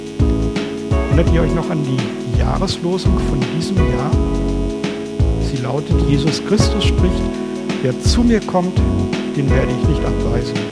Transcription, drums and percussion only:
0.06 closed hi-hat, shaker
0.20 kick, closed hi-hat
0.42 closed hi-hat, shaker
0.56 snare, closed hi-hat, shaker
0.77 closed hi-hat, shaker
0.91 kick, closed hi-hat, shaker
1.13 kick, closed hi-hat, shaker
1.26 kick, closed hi-hat, shaker
1.49 closed hi-hat, shaker
1.63 closed hi-hat, shaker
1.84 closed hi-hat, shaker
1.98 snare, closed hi-hat, shaker
2.20 closed hi-hat, shaker
2.34 kick, closed hi-hat
2.55 closed hi-hat, shaker
2.70 closed hi-hat, shaker
2.92 closed hi-hat, shaker
3.05 kick, closed hi-hat
3.28 closed hi-hat, shaker
3.42 snare, closed hi-hat, shaker
3.63 closed hi-hat, shaker
3.77 kick, closed hi-hat, shaker
3.98 closed hi-hat, shaker
4.12 kick, closed hi-hat, shaker
4.35 closed hi-hat, shaker
4.48 closed hi-hat, shaker
4.70 closed hi-hat, shaker
4.84 snare, closed hi-hat, shaker
5.06 closed hi-hat, shaker
5.20 kick, closed hi-hat
5.41 closed hi-hat, shaker
5.56 closed hi-hat, shaker
5.77 closed hi-hat, shaker
5.91 kick, closed hi-hat
6.13 closed hi-hat, shaker
6.27 snare, closed hi-hat, shaker
6.49 closed hi-hat, shaker
6.62 kick, closed hi-hat, shaker
6.84 kick, closed hi-hat, shaker
6.97 kick, closed hi-hat, shaker
7.20 closed hi-hat, shaker
7.34 closed hi-hat, shaker
7.55 closed hi-hat, shaker
7.69 snare, closed hi-hat, shaker
7.91 closed hi-hat, shaker
8.05 kick, closed hi-hat
8.27 closed hi-hat, shaker
8.42 closed hi-hat, shaker
8.63 closed hi-hat, shaker
8.77 kick, closed hi-hat
8.99 closed hi-hat, shaker
9.13 snare, closed hi-hat, shaker
9.35 closed hi-hat, shaker
9.48 kick, snare, closed hi-hat, shaker
9.70 closed hi-hat, shaker
9.83 kick, closed hi-hat, shaker
10.06 closed hi-hat, shaker
10.20 closed hi-hat, shaker
10.41 closed hi-hat, shaker
10.55 snare, closed hi-hat, shaker

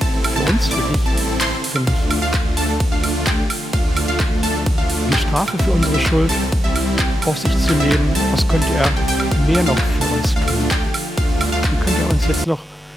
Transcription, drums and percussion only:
0.01 kick, ride
0.24 open hi-hat, high woodblock
0.48 kick, clap, ride
0.71 open hi-hat
0.94 kick, ride
1.17 open hi-hat
1.41 clap, ride
1.64 open hi-hat
1.76 high woodblock
1.87 kick, ride
2.11 open hi-hat, high woodblock
2.34 kick, clap, ride
2.57 open hi-hat
2.80 kick, ride
3.04 open hi-hat, high woodblock
3.27 kick, clap, ride
3.50 open hi-hat, high woodblock
3.73 kick, ride
3.97 open hi-hat, high woodblock
4.20 kick, clap, ride
4.43 open hi-hat
4.66 kick, ride
4.90 open hi-hat
5.13 kick, clap, ride
5.36 open hi-hat
5.48 high woodblock
5.59 kick, ride
5.83 open hi-hat, high woodblock
6.06 kick, clap, ride
6.29 open hi-hat
6.52 kick, ride
6.76 open hi-hat, high woodblock
6.99 kick, clap, ride
7.22 open hi-hat, high woodblock
7.45 kick, ride
7.69 clap, open hi-hat, high woodblock
7.92 kick, clap, ride
8.15 open hi-hat
8.38 kick, ride
8.62 open hi-hat
8.85 kick, clap, ride
9.08 open hi-hat
9.20 high woodblock
9.31 kick, ride
9.55 open hi-hat, high woodblock
9.78 kick, clap, ride
10.01 open hi-hat
10.24 kick, ride
10.48 open hi-hat, high woodblock
10.71 kick, clap, ride
10.94 open hi-hat, high woodblock
11.17 kick, ride
11.41 open hi-hat, high woodblock
11.64 kick, clap, ride
11.87 open hi-hat
12.11 kick, ride
12.34 open hi-hat

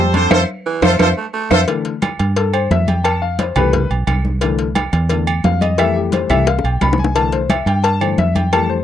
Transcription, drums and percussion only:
0.14 high conga, low agogo
0.31 cowbell, high conga, high timbale, claves
0.82 cowbell, high conga, high timbale, claves
0.99 cowbell, high conga, high timbale, claves
1.51 cowbell, high conga, high timbale, claves
1.68 cowbell, high conga, low agogo
1.85 cowbell, high conga
2.02 cowbell, high conga, low agogo, claves
2.19 cowbell, high conga, low agogo
2.36 cowbell, high conga, low agogo
2.53 high conga, low agogo, claves
2.71 cowbell, high conga, low timbale
2.88 high conga, low agogo
3.05 cowbell, high conga, low agogo, claves
3.22 high conga
3.39 cowbell, high conga, low agogo
3.56 cowbell, high conga, low conga, low agogo, claves
3.73 cowbell, high conga, low conga
3.90 high conga, low agogo
4.07 cowbell, high conga, low agogo, claves
4.25 high conga
4.41 cowbell, high conga, low agogo
4.59 cowbell, high conga
4.75 cowbell, high conga, low agogo, claves
4.93 cowbell, high conga, low agogo
5.09 cowbell, high conga, low agogo
5.27 high conga, low agogo, claves
5.44 cowbell, high conga, low timbale
5.61 high conga, low agogo
5.78 cowbell, high conga, low agogo, claves
5.96 high conga
6.12 cowbell, high conga, low agogo
6.30 cowbell, high conga, low conga, low agogo, claves
6.47 cowbell, high bongo
6.59 high bongo
6.64 high conga, low agogo
6.81 cowbell, high conga, low timbale, low agogo, claves
6.93 low bongo
6.98 high conga
7.04 low bongo
7.16 cowbell, low agogo
7.32 cowbell, high conga
7.50 cowbell, high conga, low agogo, claves
7.66 cowbell, high conga, low agogo
7.84 cowbell, high conga, low agogo
8.01 high conga, low agogo, claves
8.18 cowbell, high conga
8.35 high conga, low agogo
8.53 cowbell, high conga, low agogo, claves
8.70 high conga

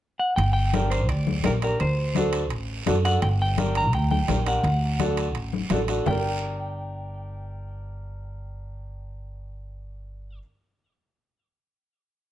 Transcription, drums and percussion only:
0.38 high timbale, long guiro
0.73 high conga, high timbale, short guiro
0.91 high timbale, short guiro
1.09 high timbale, long guiro
1.27 high conga
1.43 high conga, high timbale, low timbale, short guiro
1.62 high timbale, short guiro
1.80 high timbale, long guiro
2.15 high conga, high timbale, short guiro
2.33 high timbale, short guiro
2.50 high timbale, long guiro
2.86 high conga, high timbale, short guiro
3.05 high timbale, short guiro
3.22 high timbale, long guiro
3.58 high conga, high timbale, short guiro
3.75 high timbale, short guiro
3.93 high timbale, long guiro
4.11 high conga
4.28 high conga, high timbale, low timbale, short guiro
4.46 high timbale, short guiro
4.64 high timbale, long guiro
5.00 high conga, high timbale, short guiro
5.17 high timbale, short guiro
5.35 high timbale, long guiro
5.53 high conga
5.70 high conga, high timbale, low timbale, short guiro
5.88 high timbale, short guiro
6.06 low conga, low timbale, long guiro

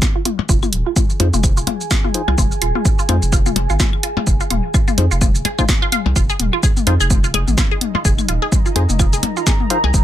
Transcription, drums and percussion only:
0.02 kick, snare, shaker
0.25 closed hi-hat, high tom
0.39 percussion blips
0.49 kick, shaker
0.63 high tom, claves, shaker
0.73 closed hi-hat
0.96 kick, high tom, shaker
1.10 shaker
1.20 closed hi-hat, percussion blips
1.33 high tom, shaker
1.44 kick, claves, shaker
1.57 shaker
1.67 closed hi-hat, high tom, percussion blips
1.81 shaker
1.91 kick, snare, shaker
2.04 high tom
2.14 closed hi-hat
2.28 percussion blips, claves
2.38 kick, high tom, shaker
2.52 shaker
2.62 closed hi-hat
2.75 high tom
2.85 kick, shaker
2.99 shaker
3.09 closed hi-hat, high tom, percussion blips, claves
3.22 shaker
3.32 kick, shaker
3.46 high tom, shaker
3.56 closed hi-hat, percussion blips
3.70 shaker
3.80 kick, snare, high tom, shaker
3.93 claves
4.03 closed hi-hat
4.17 high tom, percussion blips
4.27 kick, shaker
4.40 shaker
4.50 closed hi-hat, high tom
4.74 kick, claves, shaker
4.88 high tom, shaker
4.98 closed hi-hat, percussion blips
5.11 shaker
5.21 kick, high tom, shaker
5.35 shaker
5.45 closed hi-hat, percussion blips
5.59 kick, high tom, claves, shaker
5.69 kick, snare, shaker
5.92 closed hi-hat, high tom
6.06 percussion blips
6.16 kick, shaker
6.29 shaker
6.40 closed hi-hat, high tom
6.53 claves
6.63 kick, shaker
6.77 high tom, shaker
6.87 closed hi-hat, percussion blips
7.00 shaker
7.10 kick, high tom, shaker
7.24 shaker
7.34 closed hi-hat, percussion blips, claves
7.48 high tom, shaker
7.58 kick, snare, shaker
7.81 closed hi-hat, high tom
7.95 percussion blips
8.05 kick, shaker
8.18 high tom, claves, shaker
8.29 closed hi-hat
8.52 kick, high tom, shaker
8.66 shaker
8.76 closed hi-hat, percussion blips
8.89 high tom, shaker
8.99 kick, claves, shaker
9.13 shaker
9.23 closed hi-hat, high tom, percussion blips
9.37 shaker
9.47 kick, snare, shaker
9.60 high tom
9.70 closed hi-hat
9.84 percussion blips, claves
9.94 kick, high tom, shaker

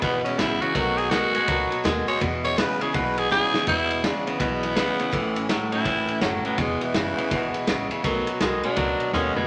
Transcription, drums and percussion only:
0.02 kick, ride
0.26 ride
0.39 snare, ride
0.62 ride
0.75 kick, ride
0.98 ride
1.11 snare, ride
1.35 ride
1.48 kick, ride
1.72 ride
1.85 snare, ride
2.08 ride
2.21 kick, ride
2.45 ride
2.58 snare, ride
2.81 ride
2.94 kick, ride
3.18 ride
3.31 snare
3.54 snare
3.67 kick, ride
3.91 ride
4.04 snare, ride
4.27 ride
4.40 kick, ride
4.63 ride
4.76 snare, ride
4.99 ride
5.13 kick, ride
5.36 ride
5.49 snare, ride
5.72 ride
5.85 kick, ride
6.08 ride
6.21 snare, ride
6.45 ride
6.58 kick, ride
6.81 ride
6.94 snare, ride
7.18 ride
7.31 kick, ride
7.54 ride
7.67 snare, ride
7.91 ride
8.04 kick, ride
8.27 ride
8.41 snare, ride
8.63 ride
8.76 kick, ride
9.00 ride
9.13 snare
9.36 floor tom

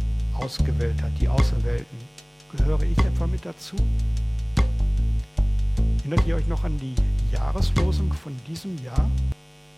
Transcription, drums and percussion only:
0.01 closed hi-hat
0.20 closed hi-hat
0.41 cross-stick, closed hi-hat
0.59 closed hi-hat
0.81 closed hi-hat
0.98 closed hi-hat
1.20 closed hi-hat
1.38 kick, cross-stick, closed hi-hat
1.60 closed hi-hat
1.78 closed hi-hat
2.00 closed hi-hat
2.18 closed hi-hat
2.40 closed hi-hat
2.58 closed hi-hat
2.80 closed hi-hat
2.98 kick, cross-stick, closed hi-hat
3.20 closed hi-hat
3.38 closed hi-hat
3.60 closed hi-hat
3.78 closed hi-hat
3.99 closed hi-hat
4.17 closed hi-hat
4.39 closed hi-hat
4.57 kick, cross-stick, closed hi-hat
4.79 closed hi-hat
4.97 closed hi-hat
5.19 closed hi-hat
5.37 closed hi-hat
5.59 closed hi-hat
5.77 closed hi-hat
5.99 closed hi-hat
6.17 kick, cross-stick, closed hi-hat
6.39 closed hi-hat
6.57 closed hi-hat
6.79 closed hi-hat
6.97 closed hi-hat
7.19 closed hi-hat
7.36 closed hi-hat
7.58 closed hi-hat
7.76 kick, cross-stick, closed hi-hat
7.99 closed hi-hat
8.17 closed hi-hat
8.38 closed hi-hat
8.56 closed hi-hat
8.78 closed hi-hat
8.96 closed hi-hat
9.18 closed hi-hat

